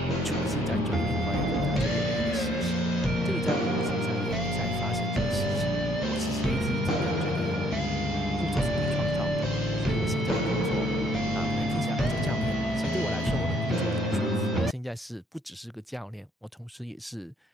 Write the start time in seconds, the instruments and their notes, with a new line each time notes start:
Already playing: fingered electric bass F1, distorted electric guitar F2 C3 F3
0.09 snare
0.30 snare
0.49 fingered electric bass D1, distorted electric guitar D2 A2 D3
0.71 high tom
0.92 lead electric guitar F5, mid tom
1.34 floor tom
1.55 floor tom
1.76 fingered electric bass A#1, overdriven electric guitar A#2 F3 A#3, lead electric guitar D5, kick, crash
2.19 fingered electric bass D2, overdriven electric guitar A#2 F3 A#3
2.40 lead electric guitar C5
2.61 fingered electric bass F2, overdriven electric guitar A#2 F3 A#3, lead electric guitar C5, open hi-hat
3.04 overdriven electric guitar A#2 F3 A#3, lead electric guitar A#4, kick
3.46 fingered electric bass G2, overdriven electric guitar A#2 F3 A#3, snare, open hi-hat
3.88 fingered electric bass G2, overdriven electric guitar A#2 F3 A#3
4.30 fingered electric bass F#1, overdriven electric guitar A#2 F3 A#3, lead electric guitar F5, open hi-hat
4.73 overdriven electric guitar A#2 F3 A#3
5.16 fingered electric bass G1, overdriven electric guitar G2 D3 G3, lead electric guitar D5, kick, open hi-hat
5.40 snare
5.58 fingered electric bass A#1, overdriven electric guitar G2 D3 G3
6.01 fingered electric bass D2, overdriven electric guitar G2 D3 G3, lead electric guitar C5, open hi-hat
6.43 overdriven electric guitar G2 D3 G3, lead electric guitar A#4, kick
6.86 fingered electric bass E2, overdriven electric guitar G2 D3 G3, snare, open hi-hat
7.28 fingered electric bass F2, overdriven electric guitar G2 D3 G3
7.71 fingered electric bass C#2, overdriven electric guitar G2 D3 G3, lead electric guitar F5, open hi-hat
8.13 overdriven electric guitar G2 D3 G3
8.56 fingered electric bass D1, overdriven electric guitar D2 A2 D3, lead electric guitar D5, kick, open hi-hat
8.80 snare
8.98 fingered electric bass F1, overdriven electric guitar D2 A2 D3
9.41 fingered electric bass A1, overdriven electric guitar D2 A2 D3, lead electric guitar C5, open hi-hat
9.83 overdriven electric guitar D2 A2 D3, lead electric guitar A4, kick
9.87 distorted electric guitar D2
10.26 fingered electric bass A#1, overdriven electric guitar D2 A2 D3, snare, open hi-hat
10.70 fingered electric bass C2, overdriven electric guitar D2 A2 D3
11.13 fingered electric bass G1, overdriven electric guitar D2 A2 D3, lead electric guitar F5, open hi-hat
11.56 overdriven electric guitar D2 A2 D3
11.97 fingered electric bass A1, overdriven electric guitar A2 E3 A3, lead electric guitar E5, kick, open hi-hat
12.41 fingered electric bass C2, overdriven electric guitar A2 E3 A3
12.84 fingered electric bass E2, overdriven electric guitar A2 E3 A3, lead electric guitar E5, open hi-hat
13.26 overdriven electric guitar A2 E3 A3, kick
13.70 fingered electric bass F2, overdriven electric guitar A2 E3 A3, lead electric guitar C5, snare
14.12 fingered electric bass G2, overdriven electric guitar A2 E3 A3, high tom
14.55 fingered electric bass F2, overdriven electric guitar A2 E3 A3, lead electric guitar E5, mid tom